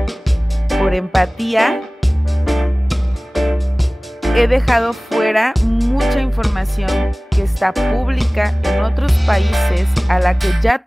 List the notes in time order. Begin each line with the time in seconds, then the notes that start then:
0.08 cross-stick
0.27 A1, kick, closed hi-hat
0.50 closed hi-hat
0.69 G1 B3 D4 G4 B4 D5, closed hi-hat
1.15 kick, cross-stick, closed hi-hat
1.39 closed hi-hat
1.58 B3 D4 G4 B4 D5, closed hi-hat
1.83 muted clean electric guitar stroke
2.03 D2, kick, closed hi-hat
2.28 closed hi-hat
2.46 C2 F3 A3 D4 F4 A4 D5, closed hi-hat
2.90 B1, kick, cross-stick, closed hi-hat
3.16 closed hi-hat
3.35 C2 F3 A3 D4 F4 A4 D5, closed hi-hat
3.60 closed hi-hat
3.79 kick, closed hi-hat
4.03 closed hi-hat
4.22 A1 F3 A3 D4 F4 A4 D5, closed hi-hat
4.68 kick, cross-stick, closed hi-hat
4.92 closed hi-hat
5.11 F3 A3 D4 F4 A4 D5, closed hi-hat
5.56 G1, kick, closed hi-hat
5.81 closed hi-hat
5.99 B3 D4 G4 B4 D5, closed hi-hat
6.43 G1, kick, cross-stick, closed hi-hat
6.69 closed hi-hat
6.87 B1 B3 D4 G4 B4 D5, closed hi-hat
7.13 closed hi-hat
7.32 A1, kick, closed hi-hat
7.56 closed hi-hat
7.76 G1 B3 D4 G4 B4 D5, closed hi-hat
8.02 B1
8.21 D2, kick, cross-stick, closed hi-hat
8.45 closed hi-hat
8.64 C2 B3 D4 G4 B4 D5, closed hi-hat
8.89 muted clean electric guitar stroke
9.09 D2, kick, crash
9.33 closed hi-hat
9.52 C2 F3 A3 D4 F4 A4 D5, closed hi-hat, tambourine
9.76 closed hi-hat
9.96 B1, kick, cross-stick, closed hi-hat
10.21 muted clean electric guitar stroke, closed hi-hat
10.40 A1 F3 A3 D4 F4 A4 D5, closed hi-hat, tambourine